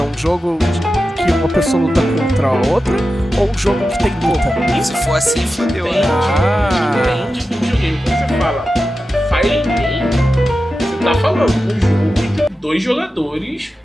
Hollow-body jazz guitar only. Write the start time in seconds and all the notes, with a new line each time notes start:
0.60 E3 D4 F4 G#4
0.85 G#4 G#5
0.96 G4 G5
1.18 F4 F5
1.32 E4 E5
1.54 D4 D5
1.66 C4 C5
1.87 E3 E4
1.96 D3 F#3 C4 E4
2.00 A3 A4
2.20 C4 C5
2.33 B3 B4
2.51 G3 B3 F4 G4 A4
2.85 G3 B3 F4 A4
3.66 G3 B3 F4 A4 B4
3.80 D5
3.92 F5
4.03 A5
4.24 G5
4.39 F5
4.49 E5
4.56 G3 B3 F4 A4
4.62 F5
4.72 G5
4.94 F5
5.07 E5
5.26 A#4
5.58 A#3 D4 E4
5.95 D5
6.08 A#4
6.28 C5
6.42 B4
6.62 D4
6.75 F4
6.93 G3 B3 F4 A4 B4
8.11 F5
8.29 A#3 D4 E4 D#5
8.45 E5
8.66 F5
8.79 E5
8.99 C#5
9.14 D5
9.33 C5
9.49 D5
9.65 A#3 D4 E4
9.69 F5
9.84 E5
10.00 A#3 D4 E4 D5
10.18 C5
10.37 B4
10.49 A#4
10.71 D4
10.82 G4
11.00 A#3 D4 E4 A#4
11.17 A4
11.34 A#3 D4 E4
11.82 G3 B3 F4 A4
12.39 D5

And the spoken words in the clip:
É um jogo de- que uma pessoa luta contra a outra ou um jogo que tem luta? Se for assim, fodeu, entende, né? Ah. A gente entende que em videogame, quando você fala fighting game, você tá falando um jogo entre dois jogadores.